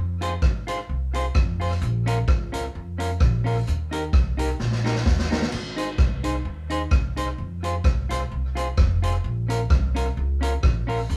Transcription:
Already playing: upright bass F2
0.21 clean electric guitar F4 G#4 C5, closed hi-hat
0.42 upright bass G#2, kick, cross-stick
0.67 clean electric guitar F4 G#4 C5, closed hi-hat
0.89 upright bass C2
1.14 clean electric guitar F4 G#4 C5, closed hi-hat
1.35 upright bass F2, kick, cross-stick
1.60 clean electric guitar F4 G#4 C5, open hi-hat
1.71 cross-stick
1.81 upright bass A#1, hi-hat pedal
2.06 clean electric guitar C#4 F4 A#4, closed hi-hat
2.28 upright bass C#2, kick, cross-stick
2.52 clean electric guitar C#4 F4 A#4, closed hi-hat
2.75 upright bass F2
2.98 clean electric guitar C#4 F4 A#4, closed hi-hat
3.20 upright bass A#1, kick, cross-stick
3.44 clean electric guitar C#4 F4 A#4, open hi-hat
3.66 upright bass D#2, hi-hat pedal
3.91 clean electric guitar D#4 G4 A#4, closed hi-hat
4.13 upright bass C2, kick, cross-stick
4.37 clean electric guitar D#4 G4 A#4, closed hi-hat
4.59 upright bass A#1, snare
4.72 snare
4.84 clean electric guitar D#4 G4 A#4, snare
4.96 snare
5.06 upright bass D#2, kick, snare
5.19 snare
5.30 clean electric guitar D#4 G4 A#4, snare
5.42 snare
5.52 upright bass G#1, crash
5.76 clean electric guitar D#4 G#4 C5, closed hi-hat
5.98 upright bass C2, kick, cross-stick
6.23 clean electric guitar D#4 G#4 C5, closed hi-hat
6.45 upright bass D#2
6.70 clean electric guitar D#4 G#4 C5, closed hi-hat
6.91 upright bass C2, kick, cross-stick
7.16 clean electric guitar D#4 G#4 C5, closed hi-hat
7.38 upright bass F2
7.63 clean electric guitar F4 G#4 C5, closed hi-hat
7.84 upright bass C2, kick, cross-stick
8.09 clean electric guitar F4 G#4 C5, cross-stick, closed hi-hat
8.32 upright bass C2
8.55 clean electric guitar F4 G#4 C5, closed hi-hat
8.77 upright bass F1, kick, cross-stick
9.02 clean electric guitar F4 G#4 C5, closed hi-hat
9.24 upright bass A#1
9.48 clean electric guitar C#4 F4 A#4, closed hi-hat
9.70 upright bass C2, kick, cross-stick
9.95 clean electric guitar C#4 F4 A#4, closed hi-hat
10.17 upright bass C#2
10.41 clean electric guitar C#4 F4 A#4, closed hi-hat
10.63 upright bass A#1, kick, cross-stick
10.87 clean electric guitar C#4 F4 A#4, open hi-hat
11.10 upright bass D#2, hi-hat pedal

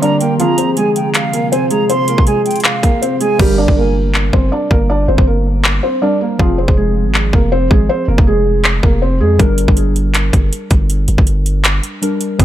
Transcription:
Already playing: ambient pad D3 A#3 G4, downlifter
0.02 synth keys G3 D4 A#4, felt piano D4 D5, flute A#5, closed hi-hat
0.20 felt piano A#3 A#4, flute G5, closed hi-hat
0.38 ambient pad C3 G#3 F4, synth keys F3 C4 G#4, felt piano F3 F4, flute A#5, closed hi-hat
0.58 felt piano C4 C5, closed hi-hat
0.76 felt piano G#3 G#4, flute G#5, closed hi-hat
0.96 flute G5, closed hi-hat
1.14 flute F5, clap, closed hi-hat
1.33 felt piano A#3 A#4, closed hi-hat
1.52 felt piano C4 C5, flute G#5, closed hi-hat
1.71 felt piano G#3 G#4, flute A#5, closed hi-hat
1.89 felt piano C4 C5, flute C6, closed hi-hat
2.08 felt piano A#3 A#4, closed hi-hat
2.18 kick
2.27 felt piano G#3 G#4, flute G#5, closed hi-hat
2.45 flute G5, closed hi-hat
2.51 closed hi-hat
2.56 closed hi-hat
2.60 flute F5, closed hi-hat
2.64 clap, closed hi-hat
2.83 felt piano A#3 A#4, kick, closed hi-hat
3.02 felt piano C4 C5, closed hi-hat
3.20 felt piano G#3 G#4, flute G#5, closed hi-hat
3.38 808-style bass G1, synth keys G3 D4 A#4, felt piano G3 G4, kick, crash
3.58 felt piano D4 D5
3.68 808-style bass G1, kick
3.77 felt piano A#3 A#4
4.14 clap
4.33 808-style bass G1, felt piano C4 C5, kick
4.52 felt piano D4 D5
4.71 808-style bass G1, felt piano A#3 A#4, kick
4.90 felt piano D4 D5
5.08 808-style bass G1, felt piano C4 C5
5.18 808-style bass G1, kick
5.27 felt piano A#3 A#4
5.64 clap
5.83 felt piano C4 C5
6.02 synth keys G3 D4 A#4, felt piano D4 D5
6.21 felt piano A#3 A#4
6.38 808-style bass F1, synth keys F3 C4 G#4, felt piano F3 F4, kick
6.58 felt piano C4 C5
6.68 808-style bass F1, kick
6.77 felt piano G#3 G#4
7.06 808-style bass G#1
7.14 clap
7.33 808-style bass F1, felt piano A#3 A#4, kick
7.52 felt piano C4 C5
7.71 808-style bass G#1, felt piano G#3 G#4, kick
7.89 felt piano C4 C5
8.08 808-style bass F1, felt piano A#3 A#4
8.18 808-style bass F1, kick
8.27 felt piano G#3 G#4
8.64 clap
8.83 808-style bass F1, felt piano A#3 A#4, kick
9.02 felt piano C4 C5
9.21 808-style bass F2, felt piano G#3 G#4
9.38 808-style bass G1, synth keys G3 D4 A#4, kick, closed hi-hat
9.58 closed hi-hat
9.68 808-style bass G1, kick
9.77 closed hi-hat
9.96 closed hi-hat
10.14 clap, closed hi-hat
10.33 808-style bass G1, kick, closed hi-hat
10.53 closed hi-hat
10.71 808-style bass G1, kick, closed hi-hat
10.90 closed hi-hat
11.08 808-style bass G1, closed hi-hat
11.18 808-style bass G1, kick
11.27 closed hi-hat
11.46 closed hi-hat
11.64 clap, closed hi-hat
11.83 closed hi-hat
12.02 synth keys G3 D4 A#4, closed hi-hat
12.21 closed hi-hat
12.38 808-style bass F1, synth keys F3 C4 G#4, kick, closed hi-hat

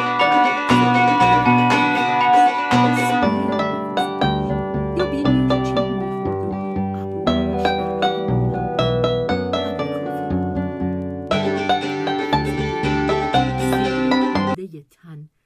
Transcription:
Already playing: fingered electric bass B2, twelve-string acoustic guitar B3 D4 F#4 B4, mandolin B3, glockenspiel D6
0.06 mandolin D4
0.19 mandolin F#4, five-string banjo D5, glockenspiel B5
0.32 twelve-string acoustic guitar B3 D4 F#4 B4, mandolin B4
0.44 twelve-string acoustic guitar B3 D4 F#4 B4, mandolin F#4
0.57 mandolin D4
0.69 twelve-string acoustic guitar B2 F#3 B3 D4 F#4 B4, fingered electric bass B2, mandolin B3, glockenspiel B5, clap
0.82 twelve-string acoustic guitar B3 D4 F#4 B4, mandolin D4
0.94 twelve-string acoustic guitar B3 D4 F#4 B4, mandolin F#4
1.07 twelve-string acoustic guitar B3 D4 F#4 B4, mandolin B4
1.20 fingered electric bass B1, twelve-string acoustic guitar B2 F#3 B3 D4 F#4 B4, mandolin B3, glockenspiel B5
1.32 twelve-string acoustic guitar B3 D4 F#4 B4, mandolin D4
1.45 fingered electric bass B2, mandolin F#4, glockenspiel A5
1.58 mandolin B4
1.71 twelve-string acoustic guitar B2 F#3 B3 D4 F#4 B4, mandolin F#4, glockenspiel A5, clap
1.83 mandolin D4
1.95 twelve-string acoustic guitar B3 D4 F#4 B4, mandolin B3
2.08 mandolin D4
2.21 mandolin F#4, glockenspiel B5
2.33 twelve-string acoustic guitar B3 D4 F#4 B4, mandolin B4
2.46 twelve-string acoustic guitar B3 D4 F#4 B4, mandolin F#4
2.58 mandolin D4
2.71 twelve-string acoustic guitar B2 F#3 B3 D4 F#4 B4, fingered electric bass B2, mandolin B3, glockenspiel B5, clap
2.84 twelve-string acoustic guitar B3 D4 F#4 B4, mandolin D4
2.96 twelve-string acoustic guitar B3 D4 F#4 B4, mandolin F#4
3.09 twelve-string acoustic guitar D4 F#4 B4, mandolin B4
3.13 twelve-string acoustic guitar B3
3.22 steel-string acoustic guitar G2 D3 A3 D4 G4, fingered electric bass G2, five-string banjo D5
3.48 steel-string acoustic guitar D4
3.52 five-string banjo D5
3.59 five-string banjo E5
3.72 steel-string acoustic guitar D3
3.97 steel-string acoustic guitar G4, five-string banjo F#5
4.21 fingered electric bass D2, steel-string acoustic guitar G2, five-string banjo G5
4.49 fingered electric bass D2, steel-string acoustic guitar D4
4.74 fingered electric bass D2, steel-string acoustic guitar D3
4.99 five-string banjo D5
5.24 fingered electric bass C2, steel-string acoustic guitar C3 D4, five-string banjo D5
5.50 steel-string acoustic guitar G4, five-string banjo D5
5.75 steel-string acoustic guitar G3, five-string banjo D5
6.01 steel-string acoustic guitar G4
6.25 fingered electric bass G2, steel-string acoustic guitar G2
6.51 fingered electric bass G2, steel-string acoustic guitar G4
6.76 fingered electric bass G2, steel-string acoustic guitar G3
7.26 fingered electric bass E2, steel-string acoustic guitar E2 G3, five-string banjo E5
7.53 steel-string acoustic guitar B3
7.65 five-string banjo G5
7.78 steel-string acoustic guitar E3
8.02 steel-string acoustic guitar G4, five-string banjo F#5
8.28 fingered electric bass B1, steel-string acoustic guitar B2
8.53 fingered electric bass B1, steel-string acoustic guitar B3
8.78 fingered electric bass B1, steel-string acoustic guitar E3, five-string banjo E5
9.04 five-string banjo E5
9.29 steel-string acoustic guitar F#2 B3, fingered electric bass F#2, five-string banjo F#5
9.53 steel-string acoustic guitar D4, five-string banjo E5
9.79 steel-string acoustic guitar D3, five-string banjo D5
10.06 steel-string acoustic guitar F#4
10.30 steel-string acoustic guitar F#2, fingered electric bass F#2
10.55 fingered electric bass F#2, steel-string acoustic guitar D4
10.80 fingered electric bass F#2, steel-string acoustic guitar D3
11.31 twelve-string acoustic guitar G2 D3 G3 D4 G4 A4, fingered electric bass G2, five-string banjo E5
11.43 twelve-string acoustic guitar G3 D4 G4 A4
11.56 twelve-string acoustic guitar G3 D4 G4 A4
11.69 five-string banjo F#5
11.81 twelve-string acoustic guitar G2 D3 G3 D4 G4 A4
12.07 five-string banjo G5
12.19 twelve-string acoustic guitar G3 D4 G4 A4
12.32 fingered electric bass D2, five-string banjo A5
12.45 twelve-string acoustic guitar G3 D4 G4 A4
12.57 fingered electric bass D2, twelve-string acoustic guitar G3 D4 G4 A4
12.83 fingered electric bass D2, twelve-string acoustic guitar G2 D3 G3 D4 G4 A4
13.08 twelve-string acoustic guitar G3 D4 G4 A4, five-string banjo E5
13.20 twelve-string acoustic guitar G3 D4 G4 A4
13.33 fingered electric bass C2, twelve-string acoustic guitar C3 G3 C4 D4 G4, five-string banjo F#5
13.46 twelve-string acoustic guitar C4 D4 G4
13.58 twelve-string acoustic guitar G3 C4 D4 G4
13.72 five-string banjo G5
13.84 twelve-string acoustic guitar C3 G3 C4 D4 G4
14.11 five-string banjo B5
14.21 twelve-string acoustic guitar C4 D4 G4
14.35 fingered electric bass G2, five-string banjo C6
14.47 twelve-string acoustic guitar C4 D4 G4

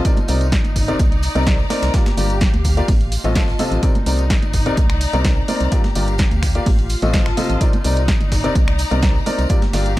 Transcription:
Already playing: string section F4
0.05 grand piano C3 C4 D#4 A#4 D5, string section D#4, kick, closed hi-hat, tambourine
0.17 closed hi-hat, tambourine, high conga
0.28 fm bass C2, grand piano C3 C4 D#4 A#4 D5, closed hi-hat, open hi-hat, tambourine
0.41 closed hi-hat, tambourine
0.47 string section D5
0.52 kick, snare, closed hi-hat, tambourine
0.64 fm bass G1, closed hi-hat, tambourine, high conga
0.74 string section A#5, kick, closed hi-hat, open hi-hat, tambourine
0.88 grand piano C3 C4 D#4 A#4 D5, closed hi-hat, tambourine
0.99 fm bass C2, kick, closed hi-hat, tambourine, high conga
1.12 closed hi-hat, tambourine
1.22 closed hi-hat, open hi-hat, tambourine
1.35 fm bass C2, grand piano C3 C4 D#4 A#4 D5, closed hi-hat, tambourine, high conga
1.47 grand piano D#4 D5, kick, snare, closed hi-hat, tambourine
1.59 tambourine
1.70 grand piano C4 D#4 A#4 D5, snare, closed hi-hat, open hi-hat, tambourine, high conga
1.83 fm bass C2, snare, closed hi-hat, tambourine
1.94 grand piano G2 A#3 F4 G4 D5, string section G4, kick, snare, closed hi-hat, tambourine
2.06 snare, closed hi-hat, tambourine, high conga
2.17 fm bass G1, grand piano G2 A#3 F4 G4 D5, closed hi-hat, open hi-hat, tambourine
2.30 closed hi-hat, tambourine
2.37 string section F5, tambourine
2.41 kick, snare, closed hi-hat
2.54 fm bass D2, closed hi-hat, tambourine, high conga
2.64 kick, closed hi-hat, open hi-hat, tambourine
2.77 grand piano A#3 F4 G4 D5, closed hi-hat, tambourine
2.88 fm bass A1, string section F4, kick, closed hi-hat, open hi-hat, tambourine, high conga
3.01 closed hi-hat, tambourine
3.12 closed hi-hat, open hi-hat, tambourine
3.21 fm bass A1, grand piano A2 C4 F4 A4 D#5, string section D#5, closed hi-hat
3.25 tambourine, high conga
3.31 string section A5
3.35 grand piano A2 C4 F4 A4 D#5, kick, snare, closed hi-hat, tambourine
3.48 snare, tambourine
3.59 grand piano C3 C4 F4 A4 D#5, closed hi-hat, open hi-hat, tambourine, high conga
3.72 fm bass A1, closed hi-hat, tambourine
3.83 grand piano C3 C4 D#4 A#4 D5, string section D#4, kick, closed hi-hat, tambourine
3.95 closed hi-hat, tambourine, high conga
4.06 fm bass C2, grand piano C3 C4 D#4 A#4 D5, closed hi-hat, open hi-hat, tambourine
4.19 string section D5, closed hi-hat, tambourine
4.30 kick, snare, closed hi-hat, tambourine
4.42 fm bass G1, string section A#5, closed hi-hat, tambourine, high conga
4.53 kick, closed hi-hat, open hi-hat, tambourine
4.66 grand piano C3 C4 D#4 A#4 D5, closed hi-hat, tambourine
4.77 fm bass C2, kick, closed hi-hat, tambourine, high conga
4.90 finger snap, closed hi-hat, tambourine
5.01 closed hi-hat, open hi-hat, tambourine
5.13 fm bass C2, grand piano C3 C4 D#4 A#4 D5, closed hi-hat, tambourine, high conga
5.25 grand piano C3 C4 D#4 D5, kick, snare, closed hi-hat, tambourine
5.37 tambourine
5.48 grand piano C4 D#4 A#4 D5, closed hi-hat, open hi-hat, tambourine, high conga
5.60 fm bass C2, closed hi-hat, tambourine
5.72 grand piano G2 A#3 F4 G4 D5, string section G4, kick, closed hi-hat, tambourine
5.84 snare, closed hi-hat, tambourine, high conga
5.95 fm bass G1, grand piano G2 A#3 F4 G4 D5, closed hi-hat, open hi-hat, tambourine
6.08 string section F5, closed hi-hat, tambourine
6.18 kick, snare, closed hi-hat, tambourine
6.31 fm bass D2, closed hi-hat, tambourine, high conga
6.43 finger snap, kick, closed hi-hat, open hi-hat, tambourine
6.55 grand piano A#3 F4 G4 D5, closed hi-hat, tambourine
6.66 fm bass A1, string section F4, kick, closed hi-hat, open hi-hat, tambourine, high conga
6.78 closed hi-hat, tambourine
6.89 closed hi-hat, open hi-hat, tambourine
7.02 fm bass A1, grand piano A2 C4 F4 A4 D#5, string section D#5, closed hi-hat, tambourine, high conga
7.09 string section A5
7.14 grand piano A2 C4 A4 D#5, kick, snare, closed hi-hat, tambourine
7.26 finger snap, snare, tambourine
7.37 grand piano C3 C4 F4 A4 D#5, closed hi-hat, open hi-hat, tambourine, high conga
7.50 fm bass A1, closed hi-hat, tambourine
7.61 grand piano C3 C4 D#4 A#4 D5, string section D#4, kick, closed hi-hat, tambourine
7.73 string section D5, closed hi-hat, tambourine, high conga
7.84 fm bass C2, grand piano C3 C4 D#4 A#4 D5, closed hi-hat, open hi-hat, tambourine
7.92 string section A#5
7.97 closed hi-hat, tambourine
8.08 kick, snare, closed hi-hat, tambourine
8.21 fm bass G1, closed hi-hat, tambourine, high conga
8.32 kick, snare, closed hi-hat, open hi-hat, tambourine
8.44 grand piano C3 C4 D#4 A#4 D5, closed hi-hat, tambourine
8.55 fm bass C2, kick, closed hi-hat, tambourine, high conga
8.68 finger snap, closed hi-hat, tambourine
8.78 closed hi-hat, open hi-hat, tambourine
8.91 fm bass C2, grand piano C3 C4 D#4 A#4 D5, closed hi-hat, tambourine, high conga
9.02 grand piano C3 C4 D#4 A#4 D5, kick, snare, closed hi-hat, tambourine
9.16 tambourine
9.26 grand piano C4 D#4 A#4 D5, closed hi-hat, open hi-hat, tambourine, high conga
9.39 fm bass C2, closed hi-hat, tambourine
9.49 grand piano G2 A#3 F4 G4 D5, string section G4, kick, closed hi-hat, tambourine
9.62 snare, closed hi-hat, tambourine, high conga
9.73 fm bass G1, grand piano G2 A#3 F4 G4 D5, string section F5, snare, closed hi-hat, open hi-hat, tambourine
9.86 closed hi-hat, tambourine

